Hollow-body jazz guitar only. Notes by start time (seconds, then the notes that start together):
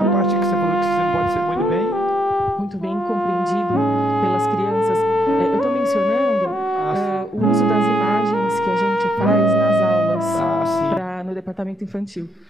0.01 G3 B3 F4
0.05 A4
1.56 B3 F4 A4
3.69 A2
3.73 C#4 D#4
5.27 C#4 D#4
7.37 A#2 G#3
7.44 C#4 E4
9.17 A2
9.21 G3
9.26 B3 C#4